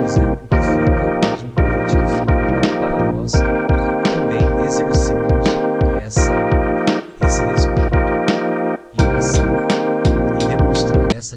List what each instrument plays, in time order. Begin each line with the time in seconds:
Already playing: tonewheel organ D#3 A#3 C4 G4
0.16 fretless electric bass C2, kick
0.51 fretless electric bass D#2, tonewheel organ F3 A#3 D#4 G4, kick
0.87 kick
1.23 snare
1.56 fretless electric bass A#1, tonewheel organ F3 A#3 D#4 G4, kick
1.93 kick
2.13 snare
2.27 tonewheel organ F3 A#3 D#4 G4, kick
2.48 fretless electric bass C2
2.63 snare
2.99 fretless electric bass A#1
3.33 tonewheel organ D#3 A#3 C4 G4, kick
3.68 tonewheel organ D#3 A#3 C4 G4, kick
4.05 snare
4.40 kick, snare
4.94 kick
5.29 kick
5.46 snare
5.81 kick
6.16 tonewheel organ F3 A#3 D#4 G4, kick
6.52 kick
6.87 snare
7.21 tonewheel organ F3 A#3 D#4 G4, kick
7.58 kick
7.77 kick, snare
7.92 tonewheel organ F3 A#3 D#4 G4, kick
8.28 snare
8.98 fretless electric bass C2, tonewheel organ D#3 A#3 C4 G4, kick, closed hi-hat
9.33 tonewheel organ D#3 A#3 C4 G4, kick, closed hi-hat
9.70 snare, closed hi-hat
10.05 fretless electric bass A#1, kick, snare, closed hi-hat
10.40 closed hi-hat
10.59 kick
10.75 closed hi-hat
10.94 fretless electric bass C2, kick